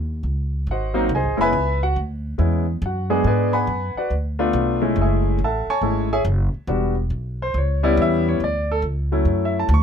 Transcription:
Already playing: D#2
0.23 C#2
0.67 G#1
0.71 F#4 C5 D#5 F#5
0.94 F#3 A#3 C4 D#4
1.09 C2
1.15 G#4 C5 D#5 G#5
1.23 G#1
1.37 F#1 G#3 B3 C#4 E4 G#5 B5
1.41 B4 E5
1.53 C#2
1.83 F#4 F#5
1.96 D2
2.38 E2 G#3 B3 C#4 E4
2.82 F#2 F#5
2.86 F#4
3.10 G#3 B3 D4 G#4
3.24 G#2 G#4 B4 D5 G#5
3.53 B4 F#5 G#5 B5
3.67 F#2
3.96 F#4 B4 D5 F#5, muted upright bass stroke
4.10 D2
4.39 A3 B3 D4 F4
4.53 B1
4.82 G#3 A3 C#4 E4
4.96 F#1
5.01 G#4 C#5 E5 G#5
5.39 A1
5.44 A4 E5 F#5 A5
5.67 C#5 G#5 A5 C#6, muted upright bass stroke
5.81 G#1 G#3 A3 C#4 E4
6.13 G#4 C#5 E5 G#5
6.25 F#1
6.54 muted upright bass stroke
6.67 E1 G3 B3 D4 F#4
7.10 B1
7.42 C5
7.54 C#2 C#5
7.83 G3 B3 C#4 E4 D5
7.97 E2
8.02 E5
8.29 C#5
8.40 D2 D5
8.72 A4
8.82 C#2
9.12 F#3 A3 C#4 E4
9.25 F#2
9.45 E5
9.59 A5
9.69 D2
9.74 C#6

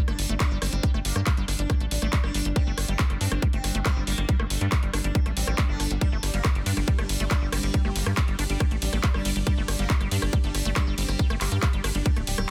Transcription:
Already playing: G3 D4, impact
0.08 G1 A3 D4, cross-stick, closed hi-hat
0.19 G1, open hi-hat
0.29 G1 A3, closed hi-hat
0.40 G3 D4, kick, cross-stick, clap, closed hi-hat
0.51 G1 G3
0.62 G1 G3 C4, cross-stick, open hi-hat
0.73 G1 G3, closed hi-hat
0.83 G3, kick, closed hi-hat
0.94 G1 A3, cross-stick
1.05 G1 A#3, open hi-hat
1.16 G2 G3, cross-stick, closed hi-hat
1.27 kick, clap, closed hi-hat
1.37 G1 G3, closed hi-hat
1.48 G1 D4, cross-stick, open hi-hat
1.59 G1 G3 D4, closed hi-hat
1.70 G3, kick, cross-stick, closed hi-hat
1.81 A1 A3, closed hi-hat
1.91 A1 D4, open hi-hat
2.02 A1 A3, cross-stick, closed hi-hat
2.13 G3, kick, clap, closed hi-hat
2.24 G1 G3 D4, cross-stick
2.34 G1 G3, open hi-hat
2.45 G1 G3, closed hi-hat
2.56 G3 C4, kick, cross-stick, closed hi-hat
2.67 G1 A3
2.78 G1, cross-stick, open hi-hat
2.88 G1 G3 A3, closed hi-hat
2.99 kick, clap, closed hi-hat
3.10 G1 G3, cross-stick, closed hi-hat
3.21 G2 C4 D4, open hi-hat
3.32 G1 G3, cross-stick, closed hi-hat
3.42 G3, kick, closed hi-hat
3.53 G1 A3 C4, closed hi-hat
3.64 G1, cross-stick, open hi-hat
3.75 G1 A3, closed hi-hat
3.86 G3 C4, kick, cross-stick, clap, closed hi-hat
3.96 G1 G3
4.07 G1 G3 A#3, open hi-hat
4.18 G1 G3, cross-stick, closed hi-hat
4.29 G3, kick, closed hi-hat
4.40 G1 A3, cross-stick
4.50 G1 A3, open hi-hat
4.61 G2 G3, closed hi-hat
4.72 kick, cross-stick, clap, closed hi-hat
4.83 G1 G3, closed hi-hat
4.93 G1 D4, cross-stick, open hi-hat
5.04 G1 G3 D4, closed hi-hat
5.15 G3, kick, closed hi-hat
5.26 A1 A3, cross-stick, closed hi-hat
5.37 A1 C4, open hi-hat
5.47 A1 G3, cross-stick, closed hi-hat
5.58 A3, kick, clap, closed hi-hat
5.69 G1 A3 D4
5.80 G1, cross-stick, open hi-hat
5.91 G1 A3, closed hi-hat
6.01 G3 D4 G4, kick, closed hi-hat
6.12 G1 A3
6.23 G1, cross-stick, open hi-hat, ride
6.34 G1 G3 A#3, closed hi-hat
6.45 kick, cross-stick, clap, closed hi-hat
6.55 G1 G3, closed hi-hat
6.66 G2 D4, open hi-hat, ride
6.77 G1 G3, cross-stick, closed hi-hat
6.88 G3, kick, closed hi-hat
6.98 G1 A3 D4, cross-stick, closed hi-hat
7.09 G1, open hi-hat, ride
7.20 G1 A3, closed hi-hat
7.31 G3, kick, cross-stick, clap, closed hi-hat
7.42 G1 G3
7.52 G1 G3 C4, cross-stick, open hi-hat, ride
7.63 G1 G3, closed hi-hat
7.74 G3, kick, closed hi-hat
7.85 G1 A3, cross-stick
7.96 G1 A#3, open hi-hat, ride
8.06 G2 G3, cross-stick, closed hi-hat
8.17 kick, clap, closed hi-hat
8.28 G1 G3, closed hi-hat
8.39 G1 D4, cross-stick, open hi-hat, ride
8.50 G1 G3 D4, closed hi-hat
8.60 G3, kick, cross-stick, closed hi-hat
8.71 A1 A3, closed hi-hat
8.82 A1 D4, open hi-hat, ride
8.93 A1 A3, cross-stick, closed hi-hat
9.04 G3, kick, clap, closed hi-hat
9.14 G1 G3 D4, cross-stick
9.25 G1 G3, open hi-hat, ride
9.36 G1 G3, closed hi-hat
9.47 G3 D4, kick, cross-stick, closed hi-hat
9.57 G1 A3
9.68 G1, cross-stick, open hi-hat, ride
9.79 G1 G3 A#3, closed hi-hat
9.90 kick, clap, closed hi-hat
10.01 G1 G3, cross-stick, closed hi-hat
10.11 G2 D4, open hi-hat, ride
10.22 G1 G3, cross-stick, closed hi-hat
10.33 G3, kick, closed hi-hat
10.44 G1 A3 D4, closed hi-hat
10.55 G1, cross-stick, open hi-hat, ride
10.65 G1 A3, closed hi-hat
10.76 G3 D4, kick, cross-stick, clap, closed hi-hat
10.87 G1 G3
10.98 G1 G3 C4, open hi-hat, ride
11.09 G1 G3, cross-stick, closed hi-hat
11.19 G3, kick, closed hi-hat
11.30 G1 A3, cross-stick, closed hi-hat
11.41 G1 A#3, clap, open hi-hat, ride
11.52 G2 G3, closed hi-hat
11.62 kick, cross-stick, clap, closed hi-hat
11.73 G1 G3, closed hi-hat
11.84 G1 D4, cross-stick, open hi-hat, ride
11.95 G1 G3 D4, closed hi-hat
12.06 G3, kick, closed hi-hat
12.16 D1 A3, cross-stick, closed hi-hat
12.27 D1 G4, open hi-hat, ride
12.38 D1 G3, cross-stick, closed hi-hat

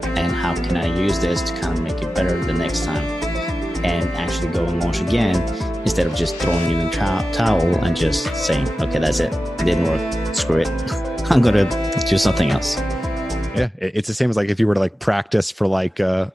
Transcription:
Already playing: F3 G3 A3
0.02 A1 C4 C5, shaker
0.16 F5, shaker
0.29 F4 G4, kick, shaker
0.43 shaker
0.56 A1 B3 A4, shaker
0.69 C5, shaker
0.82 C4 D4 F5, kick, shaker
0.96 G4, shaker
1.09 A1 E4, shaker
1.22 A4, shaker
1.35 E4 C5, kick, shaker
1.49 F5, shaker
1.62 A1 G4, shaker
1.76 shaker
1.89 D4 A4, kick, shaker
2.02 C5, shaker
2.15 A1 C4 F5, shaker
2.29 G4, shaker
2.42 F4, kick, shaker
2.55 A4, shaker
2.68 A1 D4 C5, shaker
2.82 F5, shaker
2.95 D4 G4, kick, shaker
3.09 shaker
3.21 A1 E4 A4, shaker
3.35 C5, shaker
3.48 D4 E4 F5, kick, shaker
3.62 G4, shaker
3.75 A1 C4, shaker
3.88 A4, shaker
4.01 D4 C5, kick, shaker
4.14 F5, shaker
4.28 A1 C4 G4, shaker
4.41 shaker
4.54 A3 F4 A4, kick, shaker
4.67 C5, shaker
4.81 A1 F5, shaker
4.94 G4, shaker
5.07 D4, kick, shaker
5.21 A4, shaker
5.34 A1 E4 C5, shaker
5.47 F5, shaker
5.60 E4 G4, kick, reverse cymbal, shaker
5.74 shaker
5.87 A1 A4, shaker
6.00 C5, shaker
6.13 D4 F5, kick, shaker
6.27 G4, shaker
6.40 A1 C4 E4, shaker
6.53 A4, shaker
6.66 C3 E4 A4 B4, kick, shaker
6.80 shaker
6.93 A1 D4 B4, shaker
7.06 C5, shaker
7.19 D4 E5, kick, shaker
7.33 A4, shaker
7.46 A1 C4 E4, shaker
7.59 B4, shaker
7.72 B3 E4 C5, kick, shaker
7.86 E5, shaker
7.99 A1 D4 A4, shaker
8.13 shaker
8.26 D4 E4 B4, kick, clap, shaker
8.39 C5, shaker
8.52 A1 C4 E5, shaker
8.66 A4, shaker
8.79 B3 E4, kick, shaker
8.92 B4, shaker
9.05 A1 C5, shaker
9.19 E5, shaker
9.32 D4 A4, kick, shaker
9.45 shaker
9.58 A1 A3 E4 B4, shaker
9.72 C5, shaker
9.85 E4 E5, kick, shaker
9.99 A4, shaker
10.12 A1, shaker
10.25 B4, shaker
10.38 D4 C5, kick, clap, shaker
10.52 E5, shaker
10.65 A1 C4 A4, shaker
10.79 shaker
10.91 G3 E4 B4, kick, shaker
11.04 C5, shaker
11.18 A1 E5, shaker
11.31 A4, shaker
11.44 C4 D4, kick, shaker
11.58 B4, shaker
11.70 A1 E4 C5, shaker
11.84 E5, shaker
11.97 E4 A4, kick, shaker
12.11 shaker
12.24 A1 E4 B4, shaker
12.37 C5, shaker
12.50 D4 E5, kick, clap, shaker
12.64 A4, shaker
12.77 A1 C4, shaker
12.90 B4, shaker
13.03 E4 C5, kick, shaker
13.17 E5, shaker
13.30 A1 A4, shaker
13.43 shaker
13.56 D4 B4, kick, shaker

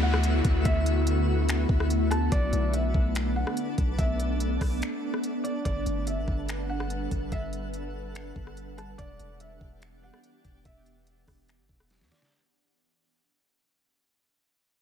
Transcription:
Already playing: D2 D3 A3 B3 E4 F#4 E5, downlifter
0.03 F#5
0.14 cross-stick
0.23 closed hi-hat
0.45 D2, kick, closed hi-hat
0.65 D2 E5, kick, closed hi-hat
0.86 closed hi-hat
1.07 closed hi-hat
1.49 finger snap, closed hi-hat
1.69 D2, kick
1.80 cross-stick
1.90 closed hi-hat
2.11 A5, cross-stick, closed hi-hat
2.32 B1 D4 A4 D5, kick, closed hi-hat
2.53 B1, closed hi-hat
2.73 E5, closed hi-hat
2.94 B1, kick
3.15 finger snap, closed hi-hat
3.36 F#5
3.47 cross-stick
3.57 closed hi-hat
3.78 B1, kick, closed hi-hat
3.98 B1 E5, kick, closed hi-hat
4.20 closed hi-hat
4.40 closed hi-hat
4.61 B1, kick, cross-stick, open hi-hat
4.82 finger snap, closed hi-hat
5.14 cross-stick
5.24 closed hi-hat
5.44 D5, closed hi-hat
5.65 G1 G3 B3 A4 B4 D5 F#5, kick, closed hi-hat
5.86 G1, closed hi-hat
6.07 E5, closed hi-hat
6.17 A1
6.28 G1, kick
6.49 finger snap, closed hi-hat
6.70 F#5
6.80 cross-stick
6.90 closed hi-hat
7.11 G1, kick, closed hi-hat
7.32 G1 E5, kick, closed hi-hat
7.53 closed hi-hat
7.74 closed hi-hat
8.15 finger snap, closed hi-hat
8.36 G1, kick
8.47 cross-stick
8.57 closed hi-hat
8.78 A5, cross-stick, closed hi-hat
8.98 E1 E3 B3 D4 G4 D5, kick, closed hi-hat
9.19 E1, closed hi-hat
9.40 E5, closed hi-hat
9.61 E1, kick
9.82 finger snap, closed hi-hat
10.03 F#5
10.14 cross-stick
10.24 closed hi-hat
10.45 E1, kick, closed hi-hat
10.65 E1 E5, kick, closed hi-hat
10.86 closed hi-hat
11.07 closed hi-hat
11.27 E1, kick, cross-stick, open hi-hat
11.48 finger snap, closed hi-hat
11.59 G1
11.69 E1, kick
11.80 cross-stick
11.90 snare, closed hi-hat
12.01 E2, snare
12.11 D5, snare, closed hi-hat
12.22 snare

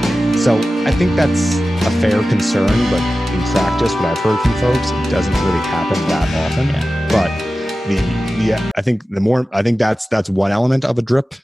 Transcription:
Already playing: A#1 A#2 F3 A#3 D4 F4 A#4
0.03 A#2 D3 F3 A#3 D4 F4 A#4, snare, ride
0.32 F3 A#3 D4 F4 A#4, ride
0.49 F3 A#3 D4 A#4
0.61 A#3 D4 F4 A#4, ride
0.77 F3 A#3 D4 A#4
0.86 C4
0.91 F2 A#2 D3 F3 A#3 D4 F4 A#4, kick, ride
1.20 F3 A#3 D4 F4 A#4, ride
1.35 F3 A#3 D4 A#4
1.51 A#3 D4 F4 A#4, ride
1.64 F3 A#3 D4 A#4
1.77 A#2 D3 F3 A#3 D4 A#4
1.81 A#3 F4, snare, ride
2.08 F3 A#3 D4 F4 A#4, ride
2.13 C4
2.21 F3 A#3 D4 A#4
2.38 A#3 C4 D4 F4 A#4, ride
2.53 F3 A#3 D4 A#4
2.67 B1 B3 D4 G4 B4, kick, crash
2.95 B3 D4 G4 B4, ride
3.10 D4 G4 B4
3.27 B3 D4 G4 B4, ride
3.39 D4 G4 B4
3.55 B3 D4 G4 B4, snare, ride
3.60 D4 E4
3.84 B3 D4 G4 B4, ride
3.89 G4
3.99 D4 G4 B4
4.15 D4 G4 B4, ride
4.19 A4
4.29 D4 G4 B4
4.43 D2 B3 D4 G4 B4 D5, kick, ride
4.73 B3 D4 G4 B4, ride
4.87 D4 G4 B4
5.04 B3 D4 G4 B4, ride
5.15 D4 G4 B4
5.32 B3 D4 G4 A4 B4, kick, snare, ride
5.38 D4
5.62 B3 D4 G4 B4, ride
5.75 D4 G4 B4
5.93 D4 G4 B4, snare
6.06 D4 G4 B4, snare
6.20 D#2 D#3 G3 A#3 D#4 G4 A#4, kick, crash
6.50 A#3 D#4 G4, ride
6.79 G3 A#3 D#4 G4 C5, ride
7.08 D#3 G3 A#3 D#4 G4 D#5, snare, ride
7.36 G3 A#3 D#4 G4 A#4, ride
7.67 A#3 D#4 G4, ride
7.97 A#1 D#3 G3 A#3 D#4 G4, kick, ride
8.26 A#3 D#4 G4, ride
8.56 G3 A#3 D#4 G4, ride

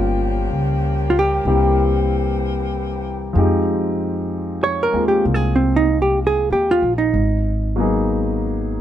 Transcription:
Already playing: G1 F3 G3 A#3 C#4 F4 G4 G5
0.50 C#2
1.10 F4
1.19 G4
1.45 C2 E3 G3 A#3 C4 E4 G4
3.33 F2 F3 G#3 C4 D#4
3.38 G4
4.64 C#5
4.83 A#4
4.92 D#2 G#3 A#3 C4 F4
5.08 G4
5.25 C2
5.34 G#4
5.56 C4
5.76 D#4
6.02 G4
6.27 G#4
6.50 D#2 G4
6.71 F4
6.82 A#1
6.98 D#4
7.14 G#1
7.76 F#3 A#3 B3 D#4
7.80 G#4

